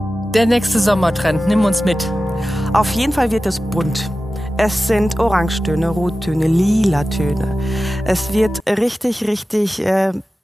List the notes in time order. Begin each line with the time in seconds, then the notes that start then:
Already playing: C2 G2
0.74 F3
1.91 D#3
2.48 C2 D3
3.66 D3
4.82 D#3
5.39 D3
6.56 D3
7.13 G3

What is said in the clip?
Der nächste Sommertrend, nimm uns mit. Auf jeden Fall wird es bunt. Es sind Orangetöne, Rottöne, Lila-Töne. Es wird richtig, richtig, äh,